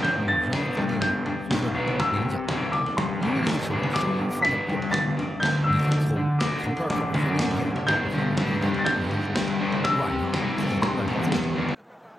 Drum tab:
SD |------------o---|------------o---|------------o---|----o-------o---|
T2 |------o--------o|------o--------o|------o--------o|----------o----o|
FT |o---o--o--o--o--|o---o--o--o--o--|o---o--o--o--o--|o---o--o--o--o--|
BD |o---o---o---o---|o---o---o---o---|o---o---o---o---|o---o---o---o---|

SD |------------o---|------------o---|
T2 |------o--------o|------o--------o|
FT |o---o--o--o--o--|o---o--o--o--o--|
BD |o---o---o---o---|o---o---o---o---|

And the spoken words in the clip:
女生在那个宿舍里啊，我跟你讲，因为那个时候声音放的比较大啊。你看，从从这儿走过去那一片，然后我听我们那个女生说啊。就晚上自己都不敢上厕所，